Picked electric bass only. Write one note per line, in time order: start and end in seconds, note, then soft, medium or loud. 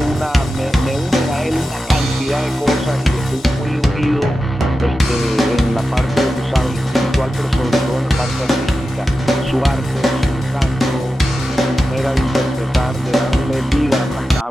0.00 0.22 F1 medium
0.34 0.48 F1 medium
0.53 0.67 F1 medium
0.74 0.87 C2 loud
0.93 1.06 F1 medium
1.12 1.25 F1 medium
1.30 1.44 F1 loud
1.50 1.64 F1 loud
1.69 1.83 A#1 medium
1.90 2.17 C2 loud
2.28 2.55 C2 loud
2.66 2.80 C2 loud
2.85 2.99 C2 loud
3.06 3.32 C2 loud
3.44 3.58 C2 medium
3.63 3.77 C2 medium
3.83 3.97 G2 loud
4.02 4.16 C2 loud
4.21 4.35 C2 loud
4.40 4.54 C2 loud
4.59 4.73 C2 medium
4.80 4.93 C2 medium
5.00 5.15 C2 medium
5.18 5.34 C2 medium
5.38 5.53 C2 loud
5.58 5.73 C2 medium
5.76 5.92 C2 medium
5.97 6.12 C2 medium
6.16 6.31 C2 loud
6.36 6.51 C2 medium
6.55 6.70 C2 medium
6.74 6.89 C2 medium
6.93 7.09 C2 loud
7.14 7.29 C2 medium
7.33 7.48 C2 medium
7.53 7.67 C2 loud
7.72 7.87 C2 loud
7.91 8.06 C2 medium
8.10 8.25 C2 medium
8.29 8.44 C2 medium
8.49 8.64 C2 loud
8.69 8.84 C2 medium
8.86 9.02 C2 medium
9.07 9.22 C2 medium
9.25 9.41 C2 medium
9.45 9.61 C2 medium
9.65 9.80 C2 medium
9.84 9.99 C2 medium
10.03 10.19 C2 loud
10.23 10.38 C2 medium
10.42 10.57 C2 medium
10.62 10.77 C2 medium
10.81 10.96 C2 medium
11.00 11.15 C2 medium
11.20 11.35 C2 medium
11.39 11.54 C2 medium
11.57 11.73 C2 loud
11.78 11.93 C2 medium
11.98 12.13 C2 medium
12.17 12.32 C2 loud
12.36 12.51 C2 loud
12.56 12.71 C2 medium
12.75 12.90 C2 medium
12.93 13.09 C2 medium
13.13 13.29 C2 loud
13.32 13.48 C2 loud
13.52 13.67 C2 medium
13.72 13.87 C2 loud
13.91 14.06 C2 loud
14.10 14.25 C2 medium
14.30 14.41 C2 medium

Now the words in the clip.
una, me, me unen a él una cantidad de cosas y estoy muy unido este, en la parte, tú sabes, espiritual, pero sobre todo en la parte artística. Su arte, su canto, su manera de interpretar, de darle vida a una, a